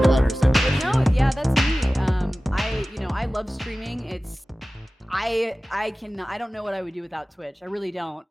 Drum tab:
HH |xxxxxxxxxxxxxxxx|xxxxxxxxxxxxxxxx|xxxxxxxxxxxxxxxx|xxxxxxxxxxxxx-xx|
CP |----x-------x---|----x-------x---|----x-------x---|----x-------x---|
BD |o--oo---o---o---|o--oo---oo--o---|o--oo---o---o---|o--oo---oo--o---|